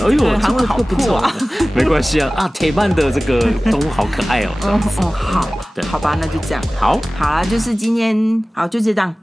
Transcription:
0.00 G1
0.19 F1, kick, closed hi-hat, ride
0.50 closed hi-hat
0.59 F1, closed hi-hat, ride
0.79 kick, closed hi-hat
0.99 F1, snare, closed hi-hat, ride
1.19 closed hi-hat
1.40 closed hi-hat, ride
1.60 G1, open hi-hat, low woodblock
1.80 F1, kick, closed hi-hat, ride
2.00 kick
2.11 closed hi-hat
2.20 F1, closed hi-hat, ride
2.31 low woodblock
2.40 closed hi-hat
2.60 F1, snare, closed hi-hat, ride
2.80 F2, closed hi-hat, low woodblock
2.91 kick, low woodblock
3.01 closed hi-hat, ride
3.21 G1, open hi-hat
3.41 F1, kick, closed hi-hat, ride
3.72 closed hi-hat
3.81 F1, closed hi-hat, ride
4.01 kick, closed hi-hat
4.21 D#1, snare, closed hi-hat, ride
4.32 G#1
4.42 closed hi-hat
4.62 closed hi-hat, ride
4.82 open hi-hat, low woodblock
5.02 F1, kick, closed hi-hat, ride
5.22 kick
5.33 closed hi-hat
5.42 F1, closed hi-hat, ride
5.53 low woodblock
5.62 closed hi-hat
5.82 F1, snare, closed hi-hat, ride
6.03 F2, closed hi-hat, low woodblock
6.13 kick, low woodblock
6.23 closed hi-hat, ride
6.43 G1, open hi-hat
6.63 F1, kick, closed hi-hat, ride
6.94 closed hi-hat
7.03 F1, closed hi-hat, ride
7.23 kick, closed hi-hat
7.43 F1, snare, closed hi-hat, ride
7.64 closed hi-hat
7.84 closed hi-hat, ride

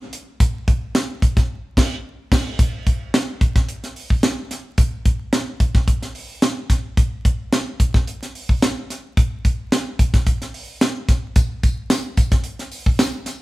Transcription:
0.13 closed hi-hat
0.40 kick, closed hi-hat
0.68 kick, closed hi-hat
0.95 snare, closed hi-hat
1.22 kick, closed hi-hat
1.37 kick, snare, closed hi-hat
1.77 kick, snare, crash
2.32 kick, snare, crash
2.59 kick, closed hi-hat
2.87 kick, closed hi-hat
3.14 snare, closed hi-hat
3.41 kick, closed hi-hat
3.56 kick, snare, closed hi-hat
3.69 closed hi-hat
3.84 snare, closed hi-hat
3.96 open hi-hat
4.10 kick
4.23 snare, closed hi-hat
4.51 snare, closed hi-hat
4.78 kick, closed hi-hat
5.06 kick, closed hi-hat
5.33 snare, closed hi-hat
5.60 kick, closed hi-hat
5.75 kick, snare
5.88 kick, closed hi-hat
6.02 snare, closed hi-hat
6.15 open hi-hat
6.42 snare, closed hi-hat
6.70 kick, snare, closed hi-hat
6.97 kick, closed hi-hat
7.25 kick, closed hi-hat
7.52 snare, closed hi-hat
7.80 kick, closed hi-hat
7.94 kick, snare
8.07 closed hi-hat
8.23 snare, closed hi-hat
8.35 open hi-hat
8.49 kick
8.62 snare, closed hi-hat
8.90 snare, closed hi-hat
9.17 kick, closed hi-hat
9.45 kick, closed hi-hat
9.72 snare, closed hi-hat
9.99 kick, closed hi-hat
10.14 kick, snare, closed hi-hat
10.27 kick, closed hi-hat
10.42 snare, closed hi-hat
10.54 open hi-hat
10.81 snare, closed hi-hat
11.09 kick, snare, closed hi-hat
11.36 kick, closed hi-hat, tambourine
11.63 kick, closed hi-hat, tambourine
11.90 snare, closed hi-hat, tambourine
12.17 kick, closed hi-hat, tambourine
12.32 kick, snare, closed hi-hat
12.44 closed hi-hat
12.59 snare, closed hi-hat
12.72 open hi-hat, tambourine
12.86 kick
12.99 snare, closed hi-hat, tambourine
13.26 snare, closed hi-hat, tambourine

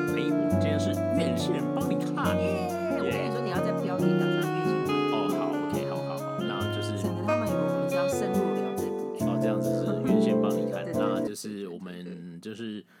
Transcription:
Already playing: D3 F4
0.07 F3 A#3 D4, shaker
0.29 E4, shaker
0.50 G2 F3 B3 C#4, shaker
0.72 shaker
0.93 E4, shaker
1.15 F3 B3 C#4, shaker
1.37 D3 D4, shaker
1.59 C#4, shaker
1.80 F3 B3 C#4, shaker
2.03 shaker
2.23 F#2 F3 A#3 C#4 D#4, shaker
2.48 shaker
2.69 F4, shaker
2.90 A#3 C#4, shaker
3.10 C#3 F#4, shaker
3.34 shaker
3.54 F3 A#3 C#4 D#4, shaker
3.77 C#4, shaker
3.98 D#3 F#3 C#4 F4, shaker
4.02 F4
4.21 shaker
4.42 F#4, shaker
4.64 G#3 C4 F#4, shaker
4.85 D3 G#4, shaker
5.08 shaker
5.28 G#3 C4 F#4, shaker
5.33 E4
5.52 D4, shaker
5.72 C#3 G#3 F4, shaker
5.76 C#4
5.95 shaker
6.17 D#4, shaker
6.38 G#3 C4 F4, shaker
6.60 G#2, shaker
6.82 shaker
7.03 G#3 C4 F4, shaker
7.25 D#4, shaker
7.47 C#3 F3 B3 C#4 D#4, shaker
7.68 shaker
7.90 C#4, shaker
8.11 B3 F4 A4, shaker
8.34 G3, shaker
8.55 shaker
8.77 B3 F4 A4, shaker
8.98 shaker
9.19 C3 A3 D4 E4, shaker
9.41 C3 A3 E4 C5, shaker
9.64 A3 D4 E4 B4, shaker
9.86 G#4, shaker
10.07 G3 A3 D4 E4 A4, shaker
10.29 C5, shaker
10.50 B4, shaker
10.73 D5, shaker
10.94 C3 A#3 D4 E4 C5, shaker
11.15 C3 A#3 E4, shaker

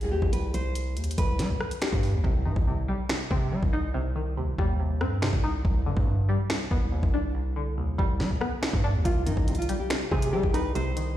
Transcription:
Already playing: C2
0.01 closed hi-hat
0.12 D#2 G4
0.22 C2, kick
0.33 B4, closed hi-hat
0.54 C5, closed hi-hat
0.75 closed hi-hat
0.97 D#2, closed hi-hat
1.04 closed hi-hat
1.11 closed hi-hat
1.18 C2 B4, kick, closed hi-hat
1.39 G3, snare, closed hi-hat
1.50 C2
1.60 cross-stick
1.71 closed hi-hat
1.82 G4, finger snap, snare, closed hi-hat
1.92 G2, kick
2.03 open hi-hat
2.14 D#2
2.24 C2 C3, kick
2.45 G2 D#3
2.56 C2, kick
2.67 C3
2.88 B1 G3
3.09 C3, finger snap, snare
3.31 C3 C4, kick
3.52 C3 G3
3.63 C2, kick
3.73 D#4
3.94 C3
4.16 D#3
4.37 D#2 C3
4.48 C2
4.58 D#2 G3, kick
4.80 C3
5.01 G2 C4, cross-stick
5.22 C3, finger snap, snare
5.33 C2, kick
5.44 D#4
5.65 C2, kick
5.86 G2 D3
5.97 G2, kick
6.07 C2
6.29 G3
6.50 C2, finger snap, snare
6.71 C2 B3, kick
6.92 C2 D#2
7.03 C2, kick
7.14 D4
7.35 C2
7.56 D3
7.77 C2 D#2
7.98 C2 G3, kick
8.20 C2 G3, snare
8.31 C2
8.41 B3, cross-stick
8.62 C2, finger snap, snare
8.73 G2, kick
8.84 D4
8.95 D#2
9.05 C2 C3 F4, kick, closed hi-hat
9.26 G2 D#3 D#4, closed hi-hat
9.37 C2, kick
9.48 C3, closed hi-hat
9.55 F4, closed hi-hat
9.62 closed hi-hat
9.69 B1 G3, closed hi-hat
9.80 G4
9.90 C3, finger snap, snare, closed hi-hat
10.11 C3 C4 G#4, kick
10.22 closed hi-hat
10.33 C3 G3 G4
10.43 C2, kick
10.54 D#4 B4, closed hi-hat
10.75 C3 C5, closed hi-hat
10.97 D#3, closed hi-hat

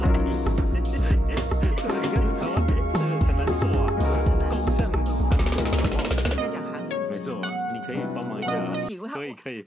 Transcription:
0.02 B1 F#3 C#4 D#4 A#4 D#5 F5 C#6, kick, low conga, shaker
0.08 F4 A#4
0.19 high bongo, shaker
0.32 open hi-hat, low bongo, shaker
0.46 G#1, cross-stick, low bongo, shaker
0.57 kick, high bongo, shaker
0.72 A#1, shaker
0.85 open hi-hat, shaker
0.99 A#1, shaker
1.11 B1, kick, low conga, shaker
1.26 shaker
1.37 snare, open hi-hat, low bongo, low conga, shaker
1.51 B1, cross-stick, shaker
1.63 kick, high bongo, shaker
1.78 snare, shaker
1.86 G#3 C#4 F4 G#4 G#5, cross-stick, open hi-hat, shaker
1.92 F#4 A#4
2.04 snare, low bongo, shaker
2.16 kick, low conga, shaker
2.30 high bongo, shaker
2.42 open hi-hat, low bongo, shaker
2.56 D#2, cross-stick, low bongo, shaker
2.68 kick, high bongo, shaker
2.83 shaker
2.95 D#3, cross-stick, open hi-hat, shaker
3.09 shaker
3.21 D#2, kick, low conga, shaker
3.36 shaker
3.46 G#3 C#4 F4 F#4 G#4, cross-stick, open hi-hat, low bongo, low conga, shaker
3.62 F#2, cross-stick, shaker
3.73 kick, high bongo, shaker
3.88 cross-stick, shaker
3.97 C#2 G#3 B3 D#4 A#5 D#6, open hi-hat, shaker
4.03 F#4 A#4
4.15 low bongo, shaker
4.26 C#2, kick, low conga, shaker
4.40 high bongo, shaker
4.52 open hi-hat, low bongo, shaker
4.67 A#1, cross-stick, low bongo, shaker
4.78 kick, high bongo, shaker
4.93 B1, cross-stick, shaker
5.06 open hi-hat, shaker
5.20 B1, shaker
5.32 C#2, kick, snare, low conga, shaker
5.39 snare
5.46 snare, shaker
5.52 snare
5.57 G#3 B3 D#4 F4 A#4, snare, open hi-hat, low bongo, low conga, shaker
5.65 F#4, snare
5.72 C#2, snare, shaker
5.79 snare
5.84 A#1, kick, snare, high bongo, shaker
5.92 snare
5.99 snare, shaker
6.05 snare
6.11 B1, snare, open hi-hat, shaker
6.18 snare
6.25 C#2, snare, low bongo, shaker
6.31 G#3, snare
6.36 F#3 C#4 F#4 G#4 D#5 F#5 A#5, shaker
6.41 A4
6.48 A#4, shaker
6.64 shaker
6.78 shaker
6.89 C#5, shaker
7.04 shaker
7.17 shaker
7.30 shaker
7.42 F#5, shaker
7.58 shaker
7.69 shaker
7.83 shaker
7.94 C3 G3 D4 D#4 F#4 B4, shaker
8.02 E4
8.09 shaker
8.22 shaker
8.37 shaker
8.42 B2 F#3 F#5
8.47 B3 C#4 D#4 F4 A#4 D#5, shaker
8.52 A#4
8.61 shaker
8.74 D#5, shaker

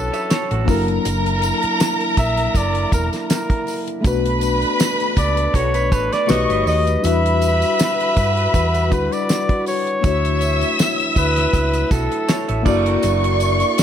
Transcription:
Already playing: E3 F#3 C#4 D4 E4 F#4 A4 C#5 A5
0.13 C#5 E5, closed hi-hat, tambourine
0.30 A4 C#5, snare, closed hi-hat, tambourine
0.51 A1 F#4 A4, closed hi-hat
0.65 F#1 D3 F#3 A#3 D4 E4 A#4 A#5, kick, open hi-hat
0.69 E4 A#4, tambourine
0.88 closed hi-hat
1.05 F#1, closed hi-hat, tambourine
1.26 closed hi-hat
1.42 closed hi-hat, tambourine
1.63 muted fingered electric bass stroke, closed hi-hat
1.80 snare, closed hi-hat, tambourine
2.01 closed hi-hat
2.17 A#1 E5, kick, closed hi-hat, tambourine
2.37 closed hi-hat
2.55 F#1 D5, kick, closed hi-hat, tambourine
2.75 closed hi-hat
2.92 E1 A#4, kick, closed hi-hat, tambourine
3.13 snare, closed hi-hat, tambourine
3.30 A#4, snare, closed hi-hat, tambourine
3.50 kick, closed hi-hat
3.67 open hi-hat, tambourine
3.87 closed hi-hat
4.01 B1 B2 A3 B3 D4 B4 B5, kick, closed hi-hat
4.05 F#4 B4, tambourine
4.25 closed hi-hat
4.41 closed hi-hat, tambourine
4.62 closed hi-hat
4.80 snare, closed hi-hat, tambourine
5.00 closed hi-hat
5.17 C#2 D5, kick, closed hi-hat, tambourine
5.37 closed hi-hat
5.54 B1 F#4 A4 C#5, kick, closed hi-hat, tambourine
5.74 B4, closed hi-hat, tambourine
5.92 A1 A4 B4 C#5, kick, closed hi-hat, tambourine
6.12 B4 D5, snare, closed hi-hat, tambourine
6.27 B1 D#3 G3 A3 D#4 F#4 G4 B4 C#5 D#5 C#6, snare, closed hi-hat, tambourine
6.49 G1 B4 D#5, closed hi-hat
6.66 D#2 D#5, open hi-hat, tambourine
6.87 closed hi-hat, tambourine
7.01 E2 D3 G3 D4 E4 F#4 B4 E5 B5, tambourine
7.05 F#4 B4, closed hi-hat
7.26 closed hi-hat
7.42 closed hi-hat, tambourine
7.62 closed hi-hat, tambourine
7.79 snare, closed hi-hat, tambourine
8.00 closed hi-hat
8.17 G2, kick, closed hi-hat, tambourine
8.37 closed hi-hat
8.54 E2, kick, closed hi-hat, tambourine
8.74 closed hi-hat, tambourine
8.90 D2 G3 D4 E4 F#4 B4, kick, closed hi-hat, tambourine
9.12 D5, closed hi-hat, tambourine
9.29 snare, closed hi-hat, tambourine
9.49 kick, closed hi-hat
9.66 C#5, open hi-hat, tambourine
9.87 closed hi-hat
10.01 D2 E3 F#3 A3 D4 E4 E5 E6, kick, closed hi-hat, tambourine
10.05 F#4 C#5
10.25 closed hi-hat
10.41 closed hi-hat, tambourine
10.61 closed hi-hat, tambourine
10.79 snare, closed hi-hat, tambourine
11.00 closed hi-hat
11.16 D2 B4, kick, closed hi-hat, tambourine
11.36 snare, closed hi-hat
11.53 C#2, kick, closed hi-hat, tambourine
11.73 closed hi-hat, tambourine
11.91 B1 F#4 A4, kick, closed hi-hat, tambourine
12.12 closed hi-hat
12.28 A4 C#5, snare, closed hi-hat, tambourine
12.48 A1 C#5 E5, closed hi-hat
12.63 F#1 D3 A#3 D4 E4 A#4 D5 C#6, kick, tambourine, crash
12.67 F#4 D5
12.86 F#4 A#4, closed hi-hat
13.03 F#1, closed hi-hat, tambourine
13.24 closed hi-hat
13.40 closed hi-hat, tambourine
13.60 closed hi-hat, tambourine
13.78 closed hi-hat, tambourine

